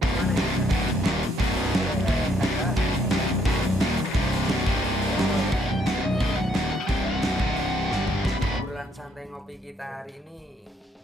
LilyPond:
<<
  \new Staff \with { instrumentName = "Lead electric guitar" } { \time 4/4 \tempo 4 = 175 r1 | r1 | r1 | r1 |
fis''8 g''8 fis''8 dis''8 dis''8 fis''4 fis''8 | g''8 fis''2. r8 | b''8 b''8 r2. | }
  \new Staff \with { instrumentName = "Distorted electric guitar" } { \clef bass \time 4/4 <b,, fis, b,>8 <b,, fis,>8 <c, g, c>8 <b,, fis,>8 <b,, fis, b,>8 <b,, fis,>8 <dis, ais, dis>8 r8 | <b,, fis, b,>4 <fis, cis fis>8 <b,, fis,>8 <dis, ais, dis>8 <b,, fis,>8 <b,, fis, b,>8 <b,, fis,>8 | <b,, fis, b,>8 <b,, fis,>8 <c, g, c>8 <b,, fis,>8 <b,, fis, b,>8 <b,, fis,>8 <dis, ais, dis>8 r8 | <c, g, c>4 <b,, fis, b,>8 <c, g, c>4. <g, d g>4 |
<b,, fis, b,>8 <b,, fis,>8 <c, g, c>8 <b,, fis,>8 <b,, fis, b,>8 <b,, fis,>8 <dis, ais, dis>8 r8 | <c, g, c>4 <b,, fis, b,>8 <c, g, c>4. <g, d g>4 | <b,, fis, b,>8 <b,, fis, b,>8 r2. | }
  \new Staff \with { instrumentName = "Distorted electric guitar" } { \clef bass \time 4/4 <b,, fis, b,>8 <b,, fis,>8 <c, g, c>8 <b,, fis,>8 <b,, fis, b,>8 <b,, fis,>8 <dis, ais, dis>8 r8 | <b,, fis, b,>4 <fis, cis fis>8 <b,, fis,>8 <dis, ais, dis>8 <b,, fis,>8 <b,, fis, b,>8 <b,, fis,>8 | <b,, fis, b,>8 <b,, fis,>8 <c, g, c>8 <b,, fis,>8 <b,, fis, b,>8 <b,, fis,>8 <dis, ais, dis>8 r8 | <c, g, c>4 <b,, fis, b,>8 <c, g, c>4. <g, d g>4 |
<b,, fis, b,>8 <b,, fis,>8 <c, g, c>8 <b,, fis,>8 <b,, fis, b,>8 <b,, fis,>8 <dis, ais, dis>8 r8 | <c, g, c>4 <b,, fis, b,>8 <c, g, c>4. <g, d g>4 | <b,, fis, b,>8 <b,, fis, b,>8 r2. | }
  \new Staff \with { instrumentName = "Picked electric bass" } { \clef bass \time 4/4 b,,,8 b,,,8 c,,8 b,,,8 b,,,8 b,,,8 dis,,8 r8 | b,,,4 fis,,8 b,,,8 dis,,8 b,,,8 b,,,8 b,,,8 | b,,,8 b,,,8 c,,8 b,,,8 b,,,8 b,,,8 dis,,8 r8 | c,,4 b,,,8 c,,4. g,,4 |
b,,,8 b,,,8 c,,8 b,,,8 b,,,8 b,,,8 dis,,8 r8 | c,,4 b,,,8 c,,4. g,,4 | b,,,8 b,,,8 r2. | }
  \new DrumStaff \with { instrumentName = "Drums" } \drummode { \time 4/4 <hho bd>8 hho8 <hho sn>8 hho8 <hho bd>8 hho8 <hho sn>8 hho8 | <hho bd>8 hho8 <hho sn>8 hho8 <hho bd>8 hho8 <hho sn>8 hho8 | <hho bd>8 hho8 <hho sn>8 hho8 <hho bd>8 hho8 <hho sn>8 hho8 | <hho bd>8 hho16 sn16 <hho sn>8 <hho bd>8 hho8 hho8 <hho sn>8 sn8 |
<hho bd>4 <hho sn>4 <hho bd>4 <hho sn>4 | <hho bd>4 <hho sn>8 bd8 hho4 sn8 tomfh8 | <bd sn>8 <cymc bd>8 r4 r4 r4 | }
>>